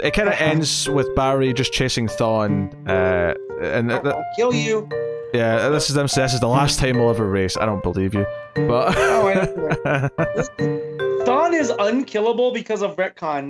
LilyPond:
<<
  \new Staff \with { instrumentName = "Grand piano" } { \time 5/4 \key c \mixolydian \tempo 4 = 148 d''8 r4. c''8 r4 bes'8 r4 | d''8 r4. c''8 r4 bes'8 r4 | f''8 r4. d''8 r4 c''8 r4 | f''8 r4. d''8 r4 c''8 r4 |
d''8 r4. c''8 e''8 r8 bes'8 r4 | d''8 r4. c''8 e''8 r8 bes'8 r4 | }
  \new Staff \with { instrumentName = "Marimba" } { \time 5/4 \key c \mixolydian r2 g'8 r2 r8 | r2 g'8 r2 r8 | r2 bes'8 r2 r8 | r2 bes'8 r2 r8 |
r4 bes'8 r8 g'8 r2 r8 | r4 bes'8 r8 g'8 r2 r8 | }
  \new Staff \with { instrumentName = "Cello" } { \clef bass \time 5/4 \key c \mixolydian r4 d8 r2. r8 | r4 d8 r2. r8 | r4 d8 r2. r8 | r4 d8 r2. r8 |
r4 d8 r2. r8 | r4 d8 r2. r8 | }
>>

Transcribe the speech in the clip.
It kind of Uh-huh. ends with Barry just chasing Thawne. Uh, and th- th- I'll kill you. yeah, this is them. This is the last time we'll ever race. I don't believe you, but Oh, I don't Thawne is unkillable because of retcon.